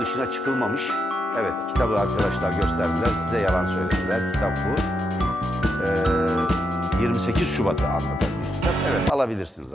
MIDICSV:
0, 0, Header, 1, 7, 480
1, 0, Start_track
1, 0, Tempo, 431034
1, 20, Time_signature, 4, 2, 24, 8
1, 10133, End_track
2, 0, Start_track
2, 0, Title_t, "Glockenspiel"
2, 0, Program_c, 0, 9
2, 0, Note_on_c, 0, 88, 89
2, 506, Note_on_c, 0, 90, 80
2, 535, Note_off_c, 0, 88, 0
2, 952, Note_off_c, 0, 90, 0
2, 1001, Note_on_c, 0, 88, 81
2, 1234, Note_on_c, 0, 85, 68
2, 1240, Note_off_c, 0, 88, 0
2, 1677, Note_off_c, 0, 85, 0
2, 1963, Note_on_c, 0, 86, 77
2, 2403, Note_off_c, 0, 86, 0
2, 2451, Note_on_c, 0, 90, 76
2, 2909, Note_on_c, 0, 88, 73
2, 2934, Note_off_c, 0, 90, 0
2, 3386, Note_off_c, 0, 88, 0
2, 3399, Note_on_c, 0, 88, 86
2, 3867, Note_on_c, 0, 90, 84
2, 3889, Note_off_c, 0, 88, 0
2, 4347, Note_on_c, 0, 94, 90
2, 4363, Note_off_c, 0, 90, 0
2, 4576, Note_on_c, 0, 91, 87
2, 4596, Note_off_c, 0, 94, 0
2, 5029, Note_off_c, 0, 91, 0
2, 5798, Note_on_c, 0, 86, 77
2, 6268, Note_on_c, 0, 90, 92
2, 6287, Note_off_c, 0, 86, 0
2, 6736, Note_on_c, 0, 88, 94
2, 6762, Note_off_c, 0, 90, 0
2, 7099, Note_on_c, 0, 86, 81
2, 7112, Note_off_c, 0, 88, 0
2, 7227, Note_off_c, 0, 86, 0
2, 7233, Note_on_c, 0, 88, 82
2, 9101, Note_off_c, 0, 88, 0
2, 10133, End_track
3, 0, Start_track
3, 0, Title_t, "String machine"
3, 0, Program_c, 1, 50
3, 9603, Note_on_c, 1, 78, 64
3, 9604, Note_on_c, 1, 69, 72
3, 9609, Note_on_c, 1, 85, 85
3, 9612, Note_on_c, 1, 76, 67
3, 10133, Note_off_c, 1, 69, 0
3, 10133, Note_off_c, 1, 76, 0
3, 10133, Note_off_c, 1, 78, 0
3, 10133, Note_off_c, 1, 85, 0
3, 10133, End_track
4, 0, Start_track
4, 0, Title_t, "Clean electric guitar"
4, 0, Program_c, 2, 27
4, 22, Note_on_c, 2, 58, 97
4, 46, Note_on_c, 2, 61, 87
4, 62, Note_on_c, 2, 66, 94
4, 478, Note_off_c, 2, 58, 0
4, 492, Note_on_c, 2, 58, 87
4, 499, Note_off_c, 2, 61, 0
4, 512, Note_on_c, 2, 61, 91
4, 517, Note_off_c, 2, 66, 0
4, 530, Note_on_c, 2, 66, 96
4, 721, Note_off_c, 2, 66, 0
4, 734, Note_on_c, 2, 66, 73
4, 760, Note_off_c, 2, 61, 0
4, 774, Note_on_c, 2, 61, 55
4, 964, Note_off_c, 2, 58, 0
4, 965, Note_off_c, 2, 66, 0
4, 969, Note_off_c, 2, 61, 0
4, 972, Note_on_c, 2, 55, 85
4, 982, Note_on_c, 2, 61, 80
4, 994, Note_on_c, 2, 64, 97
4, 1012, Note_on_c, 2, 67, 81
4, 1206, Note_off_c, 2, 67, 0
4, 1219, Note_on_c, 2, 67, 64
4, 1223, Note_off_c, 2, 64, 0
4, 1236, Note_on_c, 2, 64, 57
4, 1239, Note_off_c, 2, 61, 0
4, 1253, Note_on_c, 2, 61, 45
4, 1442, Note_off_c, 2, 55, 0
4, 1455, Note_on_c, 2, 55, 65
4, 1461, Note_off_c, 2, 61, 0
4, 1463, Note_off_c, 2, 64, 0
4, 1475, Note_on_c, 2, 61, 77
4, 1477, Note_on_c, 2, 64, 69
4, 1482, Note_off_c, 2, 67, 0
4, 1496, Note_on_c, 2, 67, 80
4, 1927, Note_off_c, 2, 55, 0
4, 1937, Note_off_c, 2, 61, 0
4, 1938, Note_off_c, 2, 64, 0
4, 1947, Note_off_c, 2, 67, 0
4, 1948, Note_on_c, 2, 54, 74
4, 1964, Note_on_c, 2, 59, 83
4, 1976, Note_on_c, 2, 62, 100
4, 1984, Note_on_c, 2, 66, 102
4, 2400, Note_off_c, 2, 54, 0
4, 2414, Note_on_c, 2, 54, 85
4, 2416, Note_off_c, 2, 59, 0
4, 2429, Note_on_c, 2, 59, 83
4, 2430, Note_off_c, 2, 62, 0
4, 2440, Note_off_c, 2, 66, 0
4, 2443, Note_on_c, 2, 62, 93
4, 2453, Note_on_c, 2, 66, 96
4, 2637, Note_off_c, 2, 66, 0
4, 2641, Note_on_c, 2, 67, 81
4, 2646, Note_off_c, 2, 54, 0
4, 2652, Note_off_c, 2, 62, 0
4, 2654, Note_off_c, 2, 59, 0
4, 2657, Note_on_c, 2, 64, 80
4, 2673, Note_on_c, 2, 59, 65
4, 2685, Note_on_c, 2, 52, 69
4, 3125, Note_off_c, 2, 67, 0
4, 3138, Note_on_c, 2, 67, 67
4, 3144, Note_off_c, 2, 64, 0
4, 3157, Note_on_c, 2, 64, 59
4, 3161, Note_off_c, 2, 59, 0
4, 3174, Note_on_c, 2, 59, 52
4, 3352, Note_off_c, 2, 52, 0
4, 3366, Note_on_c, 2, 52, 79
4, 3367, Note_off_c, 2, 59, 0
4, 3381, Note_on_c, 2, 59, 67
4, 3385, Note_off_c, 2, 64, 0
4, 3394, Note_off_c, 2, 67, 0
4, 3399, Note_on_c, 2, 64, 79
4, 3407, Note_on_c, 2, 67, 74
4, 3843, Note_off_c, 2, 52, 0
4, 3851, Note_off_c, 2, 59, 0
4, 3860, Note_off_c, 2, 64, 0
4, 3860, Note_on_c, 2, 58, 80
4, 3864, Note_off_c, 2, 67, 0
4, 3879, Note_on_c, 2, 61, 92
4, 3895, Note_on_c, 2, 66, 80
4, 4337, Note_off_c, 2, 58, 0
4, 4351, Note_on_c, 2, 58, 84
4, 4357, Note_off_c, 2, 61, 0
4, 4371, Note_on_c, 2, 61, 88
4, 4376, Note_off_c, 2, 66, 0
4, 4389, Note_on_c, 2, 66, 100
4, 4556, Note_off_c, 2, 66, 0
4, 4570, Note_on_c, 2, 66, 61
4, 4592, Note_off_c, 2, 61, 0
4, 4606, Note_on_c, 2, 61, 57
4, 4805, Note_off_c, 2, 66, 0
4, 4816, Note_off_c, 2, 58, 0
4, 4819, Note_on_c, 2, 55, 89
4, 4823, Note_off_c, 2, 61, 0
4, 4836, Note_on_c, 2, 61, 85
4, 4844, Note_on_c, 2, 64, 90
4, 4856, Note_on_c, 2, 67, 90
4, 5037, Note_off_c, 2, 67, 0
4, 5051, Note_on_c, 2, 67, 69
4, 5062, Note_off_c, 2, 64, 0
4, 5075, Note_off_c, 2, 61, 0
4, 5076, Note_on_c, 2, 64, 62
4, 5088, Note_on_c, 2, 61, 55
4, 5282, Note_off_c, 2, 55, 0
4, 5293, Note_off_c, 2, 61, 0
4, 5295, Note_on_c, 2, 55, 61
4, 5304, Note_off_c, 2, 64, 0
4, 5306, Note_on_c, 2, 61, 68
4, 5318, Note_on_c, 2, 64, 65
4, 5321, Note_off_c, 2, 67, 0
4, 5334, Note_on_c, 2, 67, 80
4, 5763, Note_off_c, 2, 55, 0
4, 5767, Note_on_c, 2, 54, 91
4, 5773, Note_off_c, 2, 61, 0
4, 5779, Note_off_c, 2, 64, 0
4, 5782, Note_on_c, 2, 59, 83
4, 5787, Note_off_c, 2, 67, 0
4, 5792, Note_on_c, 2, 62, 86
4, 5807, Note_on_c, 2, 66, 97
4, 6246, Note_off_c, 2, 54, 0
4, 6255, Note_off_c, 2, 59, 0
4, 6260, Note_on_c, 2, 54, 78
4, 6268, Note_off_c, 2, 62, 0
4, 6268, Note_on_c, 2, 59, 81
4, 6281, Note_off_c, 2, 66, 0
4, 6281, Note_on_c, 2, 62, 89
4, 6295, Note_on_c, 2, 66, 105
4, 6490, Note_off_c, 2, 54, 0
4, 6494, Note_off_c, 2, 59, 0
4, 6498, Note_off_c, 2, 66, 0
4, 6500, Note_off_c, 2, 62, 0
4, 6503, Note_on_c, 2, 67, 73
4, 6520, Note_on_c, 2, 64, 83
4, 6533, Note_on_c, 2, 59, 81
4, 6544, Note_on_c, 2, 52, 69
4, 6967, Note_off_c, 2, 67, 0
4, 6980, Note_on_c, 2, 67, 66
4, 6989, Note_off_c, 2, 64, 0
4, 7003, Note_off_c, 2, 59, 0
4, 7003, Note_on_c, 2, 64, 54
4, 7017, Note_on_c, 2, 59, 56
4, 7207, Note_off_c, 2, 52, 0
4, 7221, Note_on_c, 2, 52, 67
4, 7222, Note_off_c, 2, 59, 0
4, 7236, Note_off_c, 2, 64, 0
4, 7236, Note_on_c, 2, 59, 73
4, 7244, Note_off_c, 2, 67, 0
4, 7249, Note_on_c, 2, 64, 75
4, 7257, Note_on_c, 2, 67, 77
4, 7688, Note_off_c, 2, 52, 0
4, 7692, Note_on_c, 2, 54, 83
4, 7696, Note_off_c, 2, 59, 0
4, 7703, Note_off_c, 2, 64, 0
4, 7706, Note_on_c, 2, 58, 98
4, 7707, Note_off_c, 2, 67, 0
4, 7716, Note_on_c, 2, 61, 81
4, 7731, Note_on_c, 2, 66, 95
4, 8149, Note_off_c, 2, 54, 0
4, 8162, Note_on_c, 2, 54, 87
4, 8166, Note_off_c, 2, 58, 0
4, 8175, Note_off_c, 2, 61, 0
4, 8180, Note_on_c, 2, 58, 83
4, 8188, Note_off_c, 2, 66, 0
4, 8189, Note_on_c, 2, 61, 88
4, 8201, Note_on_c, 2, 66, 88
4, 8395, Note_off_c, 2, 66, 0
4, 8409, Note_on_c, 2, 66, 69
4, 8419, Note_off_c, 2, 61, 0
4, 8427, Note_off_c, 2, 58, 0
4, 8432, Note_on_c, 2, 61, 61
4, 8440, Note_on_c, 2, 58, 55
4, 8638, Note_off_c, 2, 54, 0
4, 8642, Note_off_c, 2, 66, 0
4, 8654, Note_off_c, 2, 61, 0
4, 8658, Note_off_c, 2, 58, 0
4, 8658, Note_on_c, 2, 55, 81
4, 8671, Note_on_c, 2, 61, 86
4, 8683, Note_on_c, 2, 64, 81
4, 8693, Note_on_c, 2, 67, 90
4, 8878, Note_off_c, 2, 67, 0
4, 8892, Note_on_c, 2, 67, 65
4, 8907, Note_off_c, 2, 64, 0
4, 8920, Note_off_c, 2, 61, 0
4, 8921, Note_on_c, 2, 64, 62
4, 8933, Note_on_c, 2, 61, 53
4, 9116, Note_off_c, 2, 61, 0
4, 9123, Note_off_c, 2, 67, 0
4, 9126, Note_off_c, 2, 55, 0
4, 9129, Note_on_c, 2, 61, 77
4, 9133, Note_off_c, 2, 64, 0
4, 9147, Note_on_c, 2, 64, 95
4, 9169, Note_on_c, 2, 69, 96
4, 9600, Note_off_c, 2, 61, 0
4, 9609, Note_off_c, 2, 64, 0
4, 9620, Note_off_c, 2, 69, 0
4, 9627, Note_on_c, 2, 61, 64
4, 9840, Note_off_c, 2, 61, 0
4, 9853, Note_on_c, 2, 61, 59
4, 10093, Note_on_c, 2, 64, 65
4, 10133, Note_off_c, 2, 61, 0
4, 10133, Note_off_c, 2, 64, 0
4, 10133, End_track
5, 0, Start_track
5, 0, Title_t, "Overdriven electric guitar"
5, 0, Program_c, 3, 29
5, 9608, Note_on_c, 3, 54, 86
5, 9620, Note_on_c, 3, 57, 87
5, 9633, Note_on_c, 3, 61, 84
5, 9648, Note_on_c, 3, 66, 94
5, 10133, Note_off_c, 3, 54, 0
5, 10133, Note_off_c, 3, 57, 0
5, 10133, Note_off_c, 3, 61, 0
5, 10133, Note_off_c, 3, 66, 0
5, 10133, End_track
6, 0, Start_track
6, 0, Title_t, "Fingered electric bass"
6, 0, Program_c, 4, 33
6, 1951, Note_on_c, 4, 35, 80
6, 2052, Note_off_c, 4, 35, 0
6, 2193, Note_on_c, 4, 35, 82
6, 2396, Note_off_c, 4, 35, 0
6, 2443, Note_on_c, 4, 35, 81
6, 2641, Note_off_c, 4, 35, 0
6, 2678, Note_on_c, 4, 40, 69
6, 2879, Note_off_c, 4, 40, 0
6, 2918, Note_on_c, 4, 40, 89
6, 3324, Note_off_c, 4, 40, 0
6, 3404, Note_on_c, 4, 40, 75
6, 3808, Note_off_c, 4, 40, 0
6, 3876, Note_on_c, 4, 42, 82
6, 4283, Note_off_c, 4, 42, 0
6, 4362, Note_on_c, 4, 42, 81
6, 4767, Note_off_c, 4, 42, 0
6, 4840, Note_on_c, 4, 37, 98
6, 5246, Note_off_c, 4, 37, 0
6, 5319, Note_on_c, 4, 42, 81
6, 5800, Note_on_c, 4, 35, 89
6, 5817, Note_off_c, 4, 42, 0
6, 5898, Note_off_c, 4, 35, 0
6, 6029, Note_on_c, 4, 35, 89
6, 6234, Note_off_c, 4, 35, 0
6, 6276, Note_on_c, 4, 38, 85
6, 6478, Note_off_c, 4, 38, 0
6, 6503, Note_on_c, 4, 40, 73
6, 6710, Note_off_c, 4, 40, 0
6, 6750, Note_on_c, 4, 40, 86
6, 7159, Note_off_c, 4, 40, 0
6, 7231, Note_on_c, 4, 41, 77
6, 7639, Note_off_c, 4, 41, 0
6, 7709, Note_on_c, 4, 42, 80
6, 8117, Note_off_c, 4, 42, 0
6, 8187, Note_on_c, 4, 38, 78
6, 8595, Note_off_c, 4, 38, 0
6, 8666, Note_on_c, 4, 37, 85
6, 9075, Note_off_c, 4, 37, 0
6, 9141, Note_on_c, 4, 33, 71
6, 9357, Note_off_c, 4, 33, 0
6, 9372, Note_on_c, 4, 31, 74
6, 9592, Note_off_c, 4, 31, 0
6, 9624, Note_on_c, 4, 30, 82
6, 10032, Note_off_c, 4, 30, 0
6, 10099, Note_on_c, 4, 30, 92
6, 10133, Note_off_c, 4, 30, 0
6, 10133, End_track
7, 0, Start_track
7, 0, Title_t, "Drums"
7, 1953, Note_on_c, 9, 42, 56
7, 1956, Note_on_c, 9, 36, 97
7, 2065, Note_off_c, 9, 42, 0
7, 2067, Note_off_c, 9, 36, 0
7, 2197, Note_on_c, 9, 42, 52
7, 2308, Note_off_c, 9, 42, 0
7, 2321, Note_on_c, 9, 42, 55
7, 2432, Note_off_c, 9, 42, 0
7, 2439, Note_on_c, 9, 36, 95
7, 2439, Note_on_c, 9, 42, 59
7, 2448, Note_on_c, 9, 38, 99
7, 2550, Note_off_c, 9, 42, 0
7, 2551, Note_off_c, 9, 36, 0
7, 2559, Note_off_c, 9, 38, 0
7, 2679, Note_on_c, 9, 42, 49
7, 2791, Note_off_c, 9, 42, 0
7, 2800, Note_on_c, 9, 42, 58
7, 2912, Note_off_c, 9, 42, 0
7, 2919, Note_on_c, 9, 36, 97
7, 2923, Note_on_c, 9, 42, 50
7, 3031, Note_off_c, 9, 36, 0
7, 3034, Note_off_c, 9, 42, 0
7, 3167, Note_on_c, 9, 42, 55
7, 3278, Note_off_c, 9, 42, 0
7, 3287, Note_on_c, 9, 42, 46
7, 3398, Note_off_c, 9, 42, 0
7, 3400, Note_on_c, 9, 36, 100
7, 3402, Note_on_c, 9, 42, 53
7, 3411, Note_on_c, 9, 38, 93
7, 3511, Note_off_c, 9, 36, 0
7, 3513, Note_off_c, 9, 42, 0
7, 3522, Note_off_c, 9, 38, 0
7, 3645, Note_on_c, 9, 42, 53
7, 3757, Note_off_c, 9, 42, 0
7, 3762, Note_on_c, 9, 42, 57
7, 3873, Note_off_c, 9, 42, 0
7, 3879, Note_on_c, 9, 36, 108
7, 3883, Note_on_c, 9, 42, 56
7, 3991, Note_off_c, 9, 36, 0
7, 3994, Note_off_c, 9, 42, 0
7, 4130, Note_on_c, 9, 42, 55
7, 4241, Note_off_c, 9, 42, 0
7, 4359, Note_on_c, 9, 36, 98
7, 4362, Note_on_c, 9, 42, 57
7, 4371, Note_on_c, 9, 38, 106
7, 4471, Note_off_c, 9, 36, 0
7, 4474, Note_off_c, 9, 42, 0
7, 4483, Note_off_c, 9, 38, 0
7, 4600, Note_on_c, 9, 42, 52
7, 4711, Note_off_c, 9, 42, 0
7, 4833, Note_on_c, 9, 42, 59
7, 4834, Note_on_c, 9, 36, 104
7, 4945, Note_off_c, 9, 42, 0
7, 4946, Note_off_c, 9, 36, 0
7, 5076, Note_on_c, 9, 42, 67
7, 5187, Note_off_c, 9, 42, 0
7, 5315, Note_on_c, 9, 36, 96
7, 5315, Note_on_c, 9, 42, 62
7, 5324, Note_on_c, 9, 38, 106
7, 5426, Note_off_c, 9, 36, 0
7, 5426, Note_off_c, 9, 42, 0
7, 5435, Note_off_c, 9, 38, 0
7, 5556, Note_on_c, 9, 42, 52
7, 5667, Note_off_c, 9, 42, 0
7, 5686, Note_on_c, 9, 42, 57
7, 5797, Note_off_c, 9, 42, 0
7, 5797, Note_on_c, 9, 36, 99
7, 5803, Note_on_c, 9, 42, 53
7, 5908, Note_off_c, 9, 36, 0
7, 5914, Note_off_c, 9, 42, 0
7, 6044, Note_on_c, 9, 42, 59
7, 6151, Note_off_c, 9, 42, 0
7, 6151, Note_on_c, 9, 42, 62
7, 6263, Note_off_c, 9, 42, 0
7, 6273, Note_on_c, 9, 36, 110
7, 6279, Note_on_c, 9, 42, 57
7, 6288, Note_on_c, 9, 38, 110
7, 6384, Note_off_c, 9, 36, 0
7, 6390, Note_off_c, 9, 42, 0
7, 6399, Note_off_c, 9, 38, 0
7, 6515, Note_on_c, 9, 42, 53
7, 6626, Note_off_c, 9, 42, 0
7, 6628, Note_on_c, 9, 42, 60
7, 6739, Note_off_c, 9, 42, 0
7, 6748, Note_on_c, 9, 36, 103
7, 6749, Note_on_c, 9, 42, 52
7, 6860, Note_off_c, 9, 36, 0
7, 6860, Note_off_c, 9, 42, 0
7, 6991, Note_on_c, 9, 42, 59
7, 7102, Note_off_c, 9, 42, 0
7, 7117, Note_on_c, 9, 42, 48
7, 7228, Note_off_c, 9, 42, 0
7, 7230, Note_on_c, 9, 36, 99
7, 7232, Note_on_c, 9, 42, 51
7, 7241, Note_on_c, 9, 38, 100
7, 7342, Note_off_c, 9, 36, 0
7, 7343, Note_off_c, 9, 42, 0
7, 7352, Note_off_c, 9, 38, 0
7, 7474, Note_on_c, 9, 42, 50
7, 7585, Note_off_c, 9, 42, 0
7, 7598, Note_on_c, 9, 42, 61
7, 7709, Note_off_c, 9, 42, 0
7, 7709, Note_on_c, 9, 36, 94
7, 7713, Note_on_c, 9, 42, 50
7, 7820, Note_off_c, 9, 36, 0
7, 7824, Note_off_c, 9, 42, 0
7, 7951, Note_on_c, 9, 42, 51
7, 8062, Note_off_c, 9, 42, 0
7, 8189, Note_on_c, 9, 36, 102
7, 8191, Note_on_c, 9, 42, 56
7, 8200, Note_on_c, 9, 38, 97
7, 8300, Note_off_c, 9, 36, 0
7, 8303, Note_off_c, 9, 42, 0
7, 8312, Note_off_c, 9, 38, 0
7, 8429, Note_on_c, 9, 42, 50
7, 8541, Note_off_c, 9, 42, 0
7, 8663, Note_on_c, 9, 42, 59
7, 8666, Note_on_c, 9, 36, 96
7, 8774, Note_off_c, 9, 42, 0
7, 8777, Note_off_c, 9, 36, 0
7, 8904, Note_on_c, 9, 42, 64
7, 9015, Note_off_c, 9, 42, 0
7, 9142, Note_on_c, 9, 42, 57
7, 9144, Note_on_c, 9, 36, 108
7, 9151, Note_on_c, 9, 38, 99
7, 9254, Note_off_c, 9, 42, 0
7, 9255, Note_off_c, 9, 36, 0
7, 9262, Note_off_c, 9, 38, 0
7, 9384, Note_on_c, 9, 42, 50
7, 9393, Note_on_c, 9, 38, 28
7, 9495, Note_off_c, 9, 42, 0
7, 9497, Note_on_c, 9, 42, 65
7, 9504, Note_off_c, 9, 38, 0
7, 9609, Note_off_c, 9, 42, 0
7, 9621, Note_on_c, 9, 36, 95
7, 9621, Note_on_c, 9, 49, 100
7, 9732, Note_off_c, 9, 49, 0
7, 9733, Note_off_c, 9, 36, 0
7, 9864, Note_on_c, 9, 42, 55
7, 9976, Note_off_c, 9, 42, 0
7, 10097, Note_on_c, 9, 42, 63
7, 10133, Note_off_c, 9, 42, 0
7, 10133, End_track
0, 0, End_of_file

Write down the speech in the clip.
dışına çıkılmamış. Evet kitabı arkadaşlar gösterdiler. Size yalan söylediler. Kitap bu. Ee, 28 Şubat'ı anlatan bir kitap. Evet alabilirsiniz